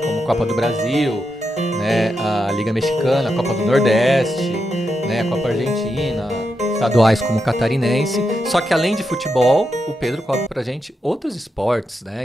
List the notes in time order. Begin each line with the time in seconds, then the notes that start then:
0.02 D#3 A#4
0.33 A#2
0.49 C5
0.63 D#3 D5
0.79 D#5
0.93 D3 F5
1.42 D#5
1.57 F3 D5
1.72 C5
1.90 F3 G#4
2.17 F4
2.49 C5
2.82 D#3 A#4
2.98 C#3
3.12 D#3
3.29 F3
3.45 G3 C#5
3.59 G#3
3.75 G#3 C5
3.90 G3
4.06 F3
4.23 D#3
4.38 F3
4.54 G3
4.71 F3
4.88 D#3
5.03 G3
5.19 F3
5.35 D#3
5.51 C#3
5.66 G#3 G#5
5.97 D#3
6.30 A#3
6.59 G#3 C5
6.75 C#5
6.91 D#5
7.05 F5
7.21 C4 D#5
7.38 G5
7.53 A#3
7.83 G#3
8.00 G3
8.14 G#3
8.29 A#3
8.45 C4 G#5
8.61 F5
8.77 D#5
8.93 C#5
9.10 C5
9.25 D#5
9.41 D#4 D#5
9.72 A#4
10.03 F5
10.33 G3 D#5